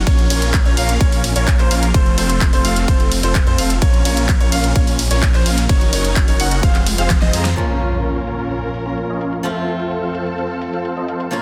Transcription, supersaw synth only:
0.07 A#3 C#4 F4 A#4 C#5
0.30 A#3 C#4 F4 A#4 C#5
0.66 A#3 C#4 F4 A#4 C#5
0.77 A#3 C#4 F4 A#4 F5
1.01 A#3 C#4 F4 A#4 C#5
1.36 A#3 C#4 F4 A#4 C#5
1.59 A#3 C#4 F4 A#4 C5
1.71 A#3 C#4 F4 A#4 F5
1.94 A3 C4 F4 A4 C5
2.18 A3 C4 F4 A4 C5
2.53 A3 C4 F4 A4 C5
2.65 A3 C4 F4 A4 F5
2.88 A3 C4 F4 A4 C5
3.23 A3 C4 F4 A4 C5
3.47 A3 C4 F4 A4 C5
3.58 A3 C4 F4 A4 F5
3.82 A#3 C#4 F4 A#4 C#5
4.05 A#3 C#4 F4 A#4 C#5
4.40 A#3 C#4 F4 A#4 C#5
4.52 A#3 C#4 F4 A#4 F5
4.76 A#3 C#4 F4 A#4 C#5
5.11 A#3 C#4 F4 A#4 C#5
5.34 A#3 C#4 F4 A#4 C5
5.46 A#3 C#4 F4 A#4 F5
5.69 C#4 D#4 F#4 A#4 C#5
5.93 C#4 D#4 F#4 A#4 C#5
6.28 C#4 D#4 F#4 A#4 C#5
6.40 C#4 D#4 F#4 A#4 F#5
6.63 C4 F4 G#4 C5 F5
6.98 C4 F4 G#4 C5 F5
7.22 C4 F4 G#4 C5 D#5
7.33 C4 F4 G#4 C5 A#5
7.57 C#4 F4 A#4 C#5 F5
7.80 C#4 F4 A#4 C#5 F5
8.15 C#4 F4 A#4 C#5 F5
8.27 C#4 F4 A#4 C#5 F5
8.51 C#4 F4 A#4 C#5 F5
8.86 C#4 F4 A#4 C#5 F5
9.09 C#4 F4 A#4 C#5 D#5
9.21 C#4 F4 A#4 C#5 F5
9.44 C4 F4 A4 C5 F5
9.68 C4 F4 A4 C5 F5
10.03 C4 F4 A4 C5 F5
10.15 C4 F4 A4 C5 F5
10.38 C4 F4 A4 C5 F5
10.73 C4 F4 A4 C5 F5
10.97 C4 F4 A4 C5 D#5
11.08 C4 F4 A4 C5 F5
11.32 C#4 F4 A#4 C#5 F5

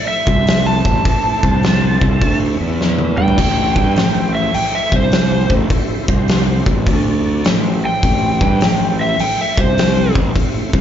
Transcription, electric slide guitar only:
0.08 E5
0.66 A5
3.18 G5
4.35 E5
4.54 G5
4.75 E5
4.96 C5
7.85 G5
9.01 E5
9.20 G5
9.41 E5
9.60 C5

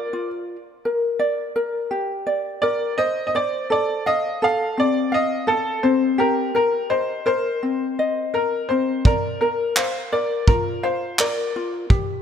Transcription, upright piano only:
Already playing: D5
2.62 D5
2.98 D#5
3.27 D#5
3.36 D5
3.72 D5
4.07 D#5
4.44 F5
4.80 D5
5.14 D#5
5.48 A4
5.83 C5
6.20 A#4
6.56 A#4
6.90 C5
7.26 C5
8.34 A#4
8.69 C5
9.07 A#4
9.41 A#4
9.77 C5
10.13 D5
10.47 A#4
10.84 C5
11.20 D5

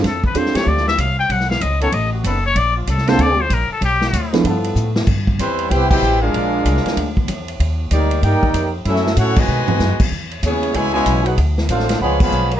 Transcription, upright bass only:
0.03 F2
0.35 E2
0.55 muted upright bass stroke
0.66 D2
0.98 C2
1.29 B1
1.61 C#2
1.92 A1
2.24 F#1
2.55 A#1
2.87 C2
3.18 D2
3.50 A#1
3.70 muted upright bass stroke
3.81 B1
4.13 D2
4.44 G2
4.76 A2
5.07 G2
5.39 E2
5.70 C2
6.02 A1
6.34 A#1
6.65 C2
6.85 muted upright bass stroke
6.96 D2
7.28 E2
7.60 D#2
7.91 D2
8.23 G2
8.33 D#2
8.43 D2
8.54 F2
8.85 F#2
9.17 A2
9.48 B2
9.68 muted upright bass stroke
9.80 F#2
9.99 muted upright bass stroke
10.11 E2
10.43 D#2
10.74 C#2
11.06 B1
11.38 D2
11.69 A1
12.00 C#2
12.32 B1

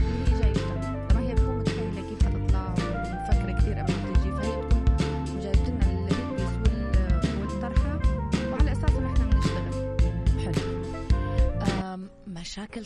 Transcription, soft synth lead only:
0.31 A4
0.58 C5
0.76 E5
0.94 D5
1.12 C5
1.31 A4
2.78 D5
2.94 F5
3.12 G5
3.31 F5
3.59 G5
3.85 F5
4.04 C5
4.22 D5
4.38 C5
4.60 A4
4.80 A4
6.12 D5
6.30 C5
6.47 F5
6.67 D5
7.07 E5
7.42 C5
7.80 D5
8.00 C5
8.18 A#4
8.36 C5
8.56 A4
8.75 A#4
8.94 C5
9.12 D5
9.29 C5
10.59 A4
10.94 E5
11.12 C5
11.49 D5

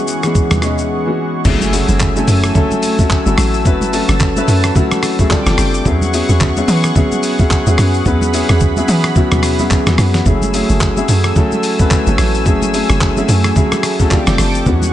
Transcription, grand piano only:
Already playing: E3 G#3 B3 C#4 E4 F#4 G#4
0.23 E3 G#3 B3 C#4 G#4
0.62 E3 G#3 B3 C#4 D#4
1.06 E3 G#3 B3 C#4 F#4
1.45 F#3 A3 C#4 E4 G#4
1.73 F#3 A3 C#4 E4 G#4
2.16 F#3 A3 C#4 E4 A4
2.55 F#3 A3 C#4 E4 A4
2.99 F#3 A3 C#4 E4 F#4
3.26 F#3 A3 C#4 E4 A4
3.65 F#3 A3 C#4 E4 B4
3.93 F#3 A3 C#4 E4 A4
4.36 F#3 A3 C#4 E4 B4
4.75 F#3 A3 C#4 E4 F#4
5.19 F#3 A3 C#4 E4 G#4
5.30 G3 C4 D4 F4 A4 A5
5.46 G3 C4 D4 F4 A4
5.86 F#3 B3 C#4 E4 G#4
6.13 F#3 B3 C#4 E4 G#4
6.57 F#3 B3 C#4 E4 G#4
6.96 F#3 B3 C#4 E4 G#4
7.39 F#3 B3 C#4 E4 G#4
7.66 F#3 B3 C#4 E4 G#4
8.06 F#3 B3 C#4 E4 B4
8.33 F#3 B3 C#4 E4 G#4
8.77 F#3 B3 C#4 E4 G#4
9.16 F#3 B3 C#4 E4 F#4
9.59 F#3 B3 C#4 E4 G#4
9.87 F#3 B3 C#4 E4 F#4
10.26 F#3 A3 C#4 E4 G#4
10.53 F#3 A3 C#4 E4 G#4
10.97 F#3 A3 C#4 E4 G#4
11.36 F#3 A3 C#4 E4 A4
11.79 F#3 A3 C#4 E4 B4
12.07 F#3 A3 C#4 E4 A4
12.46 F#3 A3 C#4 E4 G#4
12.74 F#3 A3 C#4 E4 G#4
13.17 F#3 A3 C#4 E4 G#4
13.56 F#3 A3 C#4 E4 G#4
13.99 F#3 A3 C#4 E4 A4
14.11 F3 A3 C4 D4 G4 F5
14.27 F3 A3 C4 D4 G4
14.39 A5
14.66 E3 G#3 B3 C#4 F#4

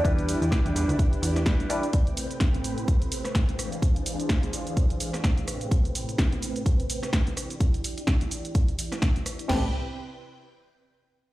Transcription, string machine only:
Already playing: E4 D5 G5
1.94 A2 C4 B4
3.58 E3 D4 G#4 C5 F5
5.48 A2 C4 B4 G5
7.37 E4 D5
9.49 C4 B4 G5

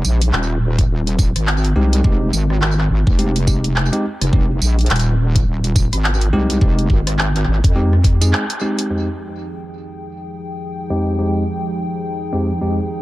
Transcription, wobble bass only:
0.04 A#1
0.33 D#1
0.90 D#1
1.36 G#1
1.76 C2
2.04 F1
2.33 G#1
2.90 G#1
3.07 F1
4.21 F1
4.33 F1
4.61 A#1
4.90 D#1
5.47 D#1
5.93 G#1
6.33 C2
6.61 F1
6.90 G#1
7.47 G#1
7.64 F2

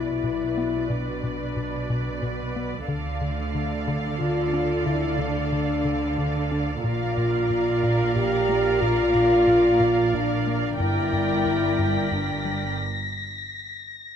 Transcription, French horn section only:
Already playing: E4
0.91 D4
2.22 B3
3.21 A3
4.19 F4
4.85 E4
5.19 D4
6.84 F4
8.15 G4
8.81 F4
10.14 D4
10.79 E4
12.13 D4

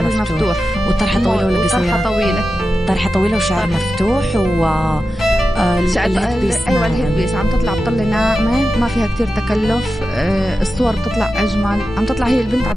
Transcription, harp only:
Already playing: A3 G4 A4 C5
0.38 G4 A4 C5
0.75 G3
1.11 G4 B4 D5
1.84 G4 B4 D5
2.23 F3
2.59 F4 A4 C5
3.33 F4 A4 C5
3.70 G3
4.06 D4 G4 B4
4.44 A3
4.80 G4 A4 C5
5.17 A3
5.40 E4
5.54 A3
5.77 E4
5.92 A3
6.14 E4
6.29 A3
6.51 E4
6.66 E3
6.88 E4
7.03 A3
7.26 E4
7.40 A3
7.64 E4
7.78 A3
8.00 E4
8.15 G3
8.37 D4
8.52 G3
8.73 D4
8.89 G3
9.12 D4
9.27 G3
9.49 D4
9.63 D3
9.86 D4
10.01 G3
10.23 D4
10.37 G3
10.60 D4
10.74 G3
10.96 D4
11.11 A3
11.33 E4
11.49 A3
11.72 E4
11.86 A3
12.09 E4
12.23 A3
12.46 E4
12.61 E3

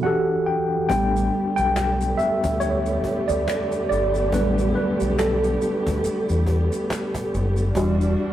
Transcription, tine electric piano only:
0.02 E3 D4 F#4 G4 F#5
0.06 A4
0.46 G5
0.89 G3 B3 D4 G5
1.56 G5
2.17 E5
2.60 C#5
3.28 D5
3.89 D5
4.33 G3 B3 D4 B4
4.75 B4
5.18 A4
7.76 G3 D4 F#4

